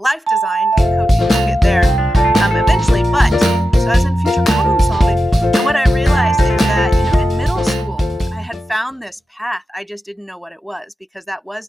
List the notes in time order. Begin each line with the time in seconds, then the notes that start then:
0.26 A5
0.73 E5
0.77 F1 F4 A4 C5 F5, kick, closed hi-hat, tambourine
1.09 A1, kick, closed hi-hat, tambourine
1.19 F4 A4 C5, snare
1.29 C2 A4 C5 F5, snare, clap, closed hi-hat, tambourine
1.62 F2 F4 A4 C5, kick, closed hi-hat, tambourine
1.82 C2 D#3 C4 G5, kick, closed hi-hat, tambourine
1.98 F3 D4
2.15 C2 G3 D#4 F4 A4 D5 A5, kick, closed hi-hat, tambourine
2.24 A3 F4
2.34 A1 G4 A4 C5 F5, snare, clap, closed hi-hat, tambourine
2.51 C4 F4 A4 C5
2.67 A1 A#5, kick, closed hi-hat, tambourine
2.78 snare
2.88 A#1 A#2 F4 A#4 D5, kick, closed hi-hat, tambourine
3.04 closed hi-hat
3.20 D2, kick, closed hi-hat, tambourine
3.30 F4 A#4 D5, snare
3.41 F2 A#4 D5 F5, snare, clap, closed hi-hat, tambourine
3.73 A#2 F4 A#4 C5, kick, closed hi-hat, tambourine
3.94 F2, kick, closed hi-hat, tambourine
4.25 F4 A#4 F5, closed hi-hat, tambourine
4.37 F2
4.47 D2 A#4 D5 F5 A5, snare, clap, closed hi-hat, tambourine
4.63 F4 A#4 C5
4.79 E1, kick, closed hi-hat, tambourine
4.91 snare
5.00 F1 F4 A4 C5 F5, kick, closed hi-hat, tambourine
5.17 closed hi-hat
5.32 A1, kick, closed hi-hat, tambourine
5.41 F4 A4 C5
5.53 A4 C5 F5, snare, clap, closed hi-hat, tambourine
5.70 muted fingered electric bass stroke
5.85 C2 F4 A4 C5, kick, closed hi-hat, tambourine
6.06 F2 D#3 C4 A5, kick, closed hi-hat, tambourine
6.23 F3 D4
6.38 C2 G3 D#4 F4 A4 C5, kick, closed hi-hat, tambourine
6.50 A3 F4
6.60 C2 G4 A4 C5 F5, snare, clap, closed hi-hat, tambourine
6.75 C4 F4 A4 C5
6.92 E1, kick, open hi-hat, tambourine
7.03 snare
7.12 F1 F4 A4 D#5, kick, closed hi-hat
7.30 closed hi-hat
7.46 A1, kick, closed hi-hat, tambourine
7.55 F4 A4 C5, snare
7.66 C2 A4 C5 F5, snare, clap, closed hi-hat, tambourine
7.98 D#2 F4 A4 C5, kick, closed hi-hat, tambourine
8.10 closed hi-hat
8.20 F2, kick, closed hi-hat, tambourine
8.51 F2 F4 A4 D5, closed hi-hat
8.73 A4 C5 F5 G5, snare, clap, tambourine
8.87 D2 F4 A4 D5, snare
9.05 D#1 F5, snare, tambourine
9.17 E1, snare